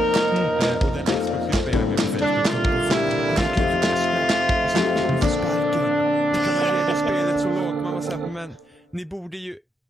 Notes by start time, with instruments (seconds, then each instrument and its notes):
Already playing: upright piano F1 F2 A#3 C4 D#4 F4 A#4, tonewheel organ F3 A#3 C4 D#4 A#4, horn section D#4 A#4
0.15 snare, clap, ride
0.36 ride
0.61 snare, clap, ride
0.81 kick, ride
1.06 upright piano A#3 C4 D#4 F4 G4, snare, clap, ride
1.13 upright piano A4
1.27 upright piano D5 F5, ride
1.53 upright piano A4 C5, kick, snare, clap, ride
1.73 upright piano C2 C3 A#3 C4 D4 E4 A4, tonewheel organ D3 G3 C4 D4 A4, kick, ride
1.98 snare, clap, ride
2.19 horn section D4, ride
2.45 horn section A3 A#3 F4, snare, clap, ride
2.64 kick, ride
2.91 upright piano A#2 C4 D4 E4 G4, horn section G3 A#3 E4, snare, clap, ride
3.11 ride
3.37 horn section A3 C4 F4, kick, snare, clap, ride
3.57 upright piano F1 F2 A3 C4 D#4 F4 G4, tonewheel organ F3 A3 C4 D#4 F#4, kick, ride
3.62 tonewheel organ G4
3.83 snare, clap, ride
4.04 ride
4.30 snare, clap, ride
4.49 kick, ride
4.75 upright piano A3 C4 D#4 F4 G4, snare, clap, ride
4.96 snare
5.09 high tom
5.20 upright piano A#1 A#3 C4 D4, tonewheel organ D3 A#3 C4 A4, horn section D4, kick, clap, crash
5.24 upright piano A4